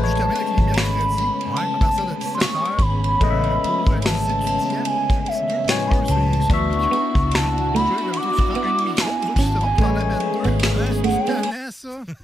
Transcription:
Already playing: fingered electric bass A1, string section C#3 B3 C#4, tine electric piano G#3 A3 B4, soft synth lead A5
0.04 tine electric piano C#5
0.15 ride
0.35 ride
0.58 fingered electric bass G#1, kick, ride
0.74 soft synth lead B5, finger snap, snare, ride
1.01 ride
1.18 ride
1.41 ride
1.56 soft synth lead A5, ride
1.81 kick, ride
1.98 ride
2.21 ride
2.35 soft synth lead C6
2.40 soft synth lead C#6, finger snap, snare, ride
2.65 ride
2.79 fingered electric bass G#1, soft synth lead B5, kick, ride
3.04 ride
3.21 fingered electric bass A1, tine electric piano G#3 A3 B4 D#5, kick, ride
3.30 tine electric piano E5
3.44 ride
3.64 ride
3.87 fingered electric bass G#1, kick, ride
4.02 soft synth lead A5, finger snap, snare, ride
4.29 ride
4.47 ride
4.70 ride
4.85 soft synth lead G#5, ride
5.10 kick, ride
5.26 soft synth lead E5, ride
5.49 ride
5.68 tine electric piano A2 G#3 B4 C#5, soft synth lead G#5, finger snap, snare, ride
5.91 kick, ride
6.08 fingered electric bass C#2, soft synth lead A5, ride
6.33 ride
6.49 fingered electric bass D2, string section B3 D4 E4 F#4, tine electric piano B3 D4 F#4, soft synth lead C#6, kick, ride
6.54 tine electric piano E5
6.73 ride
6.91 clean electric guitar B3, ride
7.15 fingered electric bass C#2, kick, ride
7.31 soft synth lead A5, finger snap, snare, ride
7.58 ride
7.75 clean electric guitar A3, soft synth lead B5, ride
7.98 ride
8.14 soft synth lead D6, ride
8.39 kick, ride
8.55 clean electric guitar B3, ride
8.78 ride
8.97 soft synth lead G#5, finger snap, snare, ride
9.22 ride
9.36 fingered electric bass G#1, clean electric guitar C#4, soft synth lead A5, kick, snare, ride
9.61 soft synth lead G#5, ride
9.78 fingered electric bass A1, tine electric piano G#3 A3 B4 C#5, clean electric guitar A3, string section B3 C#4 G#4, kick, ride
10.00 ride
10.20 muted clean electric guitar stroke, ride
10.44 fingered electric bass G#1, clean electric guitar B3, ride
10.59 finger snap, muted clean electric guitar stroke, snare, ride
10.86 ride
11.04 clean electric guitar A3, soft synth lead F#5, ride
11.20 soft synth lead G5
11.27 clean electric guitar B3, soft synth lead G#5, ride
11.43 muted clean electric guitar stroke, ride

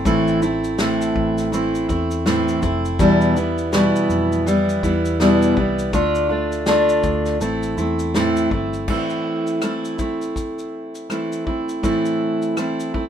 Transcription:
0.05 fingered electric bass A1, steel-string acoustic guitar A2 E3 A3 C4 E4, kick, shaker
0.27 shaker
0.42 steel-string acoustic guitar A3 C4 E4, shaker
0.64 shaker
0.78 steel-string acoustic guitar A2 E3 A3 C4 E4, snare, shaker
1.02 shaker
1.16 fingered electric bass A1, kick
1.38 snare, shaker
1.52 steel-string acoustic guitar E3 A3 C4 E4, shaker
1.75 shaker
1.89 fingered electric bass E2, steel-string acoustic guitar A3 C4 E4, kick, shaker
2.11 shaker
2.26 steel-string acoustic guitar A2 E3 A3 C4 E4, snare, shaker
2.48 shaker
2.62 fingered electric bass F1, steel-string acoustic guitar A3 C4 E4, kick, shaker
2.85 shaker
2.99 steel-string acoustic guitar E2 B2 E3 G3 B3 E4, fingered electric bass E2, kick, shaker
3.21 shaker
3.36 steel-string acoustic guitar E3 G3 B3 E4, shaker
3.58 shaker
3.73 steel-string acoustic guitar B2 E3 G3 B3 E4, snare, shaker
3.96 shaker
4.09 fingered electric bass F2, shaker
4.32 shaker
4.46 steel-string acoustic guitar E3 G3 B3 E4, shaker
4.69 shaker
4.83 fingered electric bass E2, steel-string acoustic guitar E3 G3 B3 E4, kick, shaker
5.05 shaker
5.20 steel-string acoustic guitar E2 B2 E3 G3 B3 E4, snare, shaker
5.42 shaker
5.56 fingered electric bass C2, steel-string acoustic guitar E3 G3 B3 E4, kick
5.79 shaker
5.93 fingered electric bass D2, steel-string acoustic guitar D3 A3 D4 F4, kick, shaker
6.15 shaker
6.29 steel-string acoustic guitar A3 D4 F4
6.52 shaker
6.66 steel-string acoustic guitar D3 A3 D4 F4, snare, shaker
6.89 shaker
7.03 fingered electric bass D2, kick, shaker
7.26 snare, shaker
7.40 fingered electric bass A1, steel-string acoustic guitar E3 A3 C4 E4, shaker
7.63 shaker
7.77 fingered electric bass E2, steel-string acoustic guitar A3 C4 E4, shaker
7.99 shaker
8.14 steel-string acoustic guitar A2 E3 A3 C4 E4, snare, shaker
8.36 shaker
8.51 fingered electric bass G1, steel-string acoustic guitar A3 C4 E4, kick
8.73 shaker
8.88 steel-string acoustic guitar A2 E3 A3 C4 E4, kick, crash
9.10 shaker
9.47 shaker
9.62 steel-string acoustic guitar E3 A3 C4 E4, cross-stick, shaker
9.85 shaker
9.99 steel-string acoustic guitar A3 C4 E4, kick, shaker
10.22 shaker
10.36 kick, shaker
10.59 shaker
10.95 shaker
11.10 steel-string acoustic guitar E3 A3 C4 E4, cross-stick, shaker
11.32 shaker
11.46 steel-string acoustic guitar A3 C4 E4, kick
11.69 shaker
11.83 steel-string acoustic guitar A2 E3 A3 C4 E4, kick, shaker
12.05 shaker
12.42 shaker
12.57 steel-string acoustic guitar E3 A3 C4 E4, cross-stick, shaker
12.80 shaker
12.94 steel-string acoustic guitar A3 C4 E4, kick

